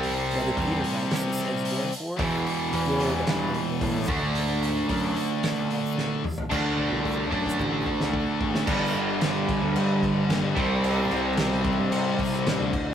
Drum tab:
CC |----------------|----------------|----------------|x---------------|
HH |o-o-o-o-o-o-o-o-|o-o-o-o-o-o-o-o-|o-o-o-o-o-o-----|----------------|
SD |--------o-o-----|--------o-------|--------o---o---|-----------o---o|
T2 |----------------|----------------|--------------o-|----------------|
FT |----------------|----------------|---------------o|----------------|
BD |----o-----------|o-----------o-o-|----o-----------|o-ooo-ooo-o-o-o-|

CC |x-x-x-x-x-x-x-x-|x-x-x-x-x-x-x-x-|
HH |----------------|----------------|
SD |----o-------o---|----oo-----oo---|
T2 |----------------|----------------|
FT |----------------|----------------|
BD |o-----o---o---o-|------o---o---o-|